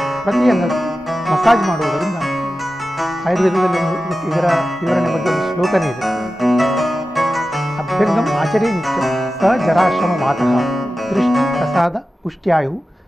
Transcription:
0.00 0.17 C#3 medium
0.00 1.41 A4 medium
0.32 0.50 B2 medium
0.50 0.69 A2 medium
0.70 0.93 D#3 medium
1.06 1.25 E3 medium
1.26 1.44 F#3 medium
1.43 1.67 E3 medium
1.43 1.62 F#4 medium
1.63 1.82 G#4 medium
1.81 2.05 D#3 medium
1.81 2.00 A4 medium
2.01 2.20 C5 medium
2.21 2.95 C#3 medium
2.21 2.45 C#5 medium
2.59 2.78 B4 medium
2.80 2.98 A4 medium
2.98 3.21 E3 medium
2.98 3.72 B4 medium
3.36 3.54 G#3 medium
3.55 3.73 F#3 medium
3.73 4.29 E3 medium
3.73 3.97 C#5 medium
4.11 4.35 D#5 medium
4.31 4.49 D#3 medium
4.49 4.73 C#3 medium
4.49 5.23 E5 medium
4.87 5.06 B2 medium
5.06 5.25 A2 medium
5.26 5.49 F#2 medium
5.26 5.49 F#5 medium
5.64 5.87 G#2 medium
5.64 5.82 A5 medium
5.82 6.00 G#5 medium
6.01 6.25 A2 medium
6.01 6.56 F#5 medium
6.40 6.58 B2 medium
6.59 6.76 C#3 medium
6.59 6.76 E5 medium
6.77 7.00 D#3 medium
6.77 7.00 D#5 medium
7.16 7.38 E3 medium
7.16 7.33 C#5 medium
7.34 7.51 B4 medium
7.52 7.75 D3 medium
7.52 8.25 A4 medium
7.88 8.07 F#3 medium
8.06 8.25 E3 medium
8.26 8.81 D3 medium
8.26 8.45 F#4 medium
8.45 8.63 G#4 medium
8.64 8.83 A4 medium
8.84 9.02 C#3 medium
8.84 9.02 B4 medium
9.01 9.25 C3 medium
9.01 9.76 C5 medium
9.40 9.59 A#2 medium
9.60 9.78 G#2 medium
9.78 9.97 F#2 medium
9.78 11.28 C#5 medium
9.99 10.17 G#2 medium
10.19 10.37 A2 medium
10.38 10.56 B2 medium
10.58 10.81 C#3 medium
10.97 11.14 A2 medium
11.15 11.33 B2 medium
11.35 11.52 C#3 medium
11.35 11.81 C#5 medium
11.54 11.71 D3 medium
11.74 11.81 C#3 medium

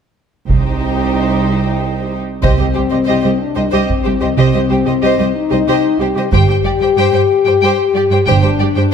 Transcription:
0.49 1.10 C2 soft
0.49 2.20 C2 soft
0.49 2.20 D#4 soft
0.49 2.20 G4 soft
0.49 2.20 C5 soft
0.49 taiko soft
2.42 2.58 C2 soft
2.42 2.50 C2 soft
2.42 3.36 C4 soft
2.42 2.58 G4 soft
2.42 2.58 C5 soft
2.42 2.58 D#5 soft
2.42 taiko soft
2.59 2.67 C2 soft
2.59 2.66 G4 soft
2.59 2.66 C5 soft
2.59 2.66 D#5 soft
2.74 2.83 C2 soft
2.74 2.81 G4 soft
2.74 2.82 G4 soft
2.74 2.82 C5 soft
2.90 2.99 C2 soft
2.90 2.98 G4 soft
2.90 2.97 C5 soft
2.90 2.97 D#5 soft
3.05 3.15 C2 soft
3.05 3.22 G4 soft
3.05 3.21 C5 soft
3.05 3.22 D#5 soft
3.22 3.31 C2 soft
3.22 3.30 G4 soft
3.22 3.29 C5 soft
3.22 3.30 D#5 soft
3.39 3.72 D4 soft
3.55 3.64 C2 soft
3.55 3.62 G4 soft
3.55 3.62 C5 soft
3.55 3.63 D#5 soft
3.70 3.80 C2 soft
3.70 4.36 C4 soft
3.70 3.88 G4 soft
3.70 3.87 C5 soft
3.70 3.88 D#5 soft
3.90 taiko soft
4.04 4.13 C2 soft
4.04 4.11 G4 soft
4.04 4.12 G4 soft
4.04 4.11 C5 soft
4.21 4.29 C2 soft
4.21 4.27 G4 soft
4.21 4.28 C5 soft
4.21 4.28 D#5 soft
4.37 4.53 C2 soft
4.37 4.45 C2 soft
4.37 5.33 C4 soft
4.37 4.52 G4 soft
4.37 4.53 C5 soft
4.37 4.52 D#5 soft
4.53 4.61 C2 soft
4.53 4.60 G4 soft
4.53 4.61 C5 soft
4.53 4.60 D#5 soft
4.70 4.77 C2 soft
4.70 4.76 G4 soft
4.70 4.78 G4 soft
4.70 4.76 C5 soft
4.85 4.93 C2 soft
4.85 4.92 G4 soft
4.85 4.94 C5 soft
4.85 4.93 D#5 soft
5.01 5.10 C2 soft
5.01 5.17 G4 soft
5.01 5.19 C5 soft
5.01 5.17 D#5 soft
5.18 5.25 C2 soft
5.18 5.25 G4 soft
5.18 5.27 C5 soft
5.18 5.25 D#5 soft
5.34 5.98 D#4 medium
5.50 5.58 C2 soft
5.50 5.57 G4 soft
5.50 5.58 C5 soft
5.50 5.58 D#5 soft
5.67 5.74 C2 soft
5.67 5.82 G4 soft
5.67 5.83 C5 soft
5.67 5.83 D#5 soft
5.99 6.06 C2 soft
5.99 6.30 G4 medium
5.99 6.06 G4 soft
5.99 6.07 G4 soft
5.99 6.07 C5 soft
6.16 6.22 C2 soft
6.16 6.22 G4 soft
6.16 6.24 C5 soft
6.16 6.23 D#5 soft
6.32 6.48 G1 soft
6.32 6.39 G2 soft
6.32 8.22 G4 medium
6.32 6.47 G4 soft
6.32 6.48 C5 soft
6.32 6.48 G5 soft
6.32 taiko soft
6.48 6.54 G2 soft
6.48 6.55 G4 soft
6.48 6.56 C5 soft
6.48 6.56 G5 soft
6.63 6.70 G2 soft
6.63 6.71 G4 soft
6.63 6.72 G4 soft
6.63 6.71 D5 soft
6.79 6.86 G2 soft
6.79 6.88 G4 soft
6.79 6.89 C5 soft
6.79 6.88 G5 soft
6.96 7.03 G2 soft
6.96 7.12 G4 soft
6.96 7.13 C5 soft
6.96 7.12 G5 soft
7.12 7.19 G2 soft
7.12 7.20 G4 soft
7.12 7.21 C5 soft
7.12 7.21 G5 soft
7.45 7.52 G2 soft
7.45 7.52 G4 soft
7.45 7.53 C5 soft
7.45 7.52 G5 soft
7.61 7.68 G2 soft
7.61 7.78 G4 soft
7.61 7.78 C5 medium
7.61 7.76 G5 soft
7.94 8.00 G2 soft
7.94 8.01 G4 soft
7.94 8.03 G4 soft
7.94 8.01 D5 soft
8.10 8.17 G2 soft
8.10 8.18 G4 soft
8.10 8.18 C5 soft
8.10 8.17 G5 soft
8.26 8.42 G1 medium
8.26 8.33 G2 medium
8.26 8.94 D4 medium
8.26 8.42 G4 soft
8.26 8.41 C5 soft
8.26 8.41 G5 soft
8.42 8.49 G2 soft
8.42 8.50 G4 soft
8.42 8.49 C5 soft
8.42 8.49 G5 soft
8.59 8.66 G2 soft
8.59 8.66 G4 soft
8.59 8.67 G4 soft
8.59 8.66 D5 soft
8.75 8.82 G2 soft
8.75 8.83 G4 soft
8.75 8.83 C5 soft
8.75 8.82 G5 soft

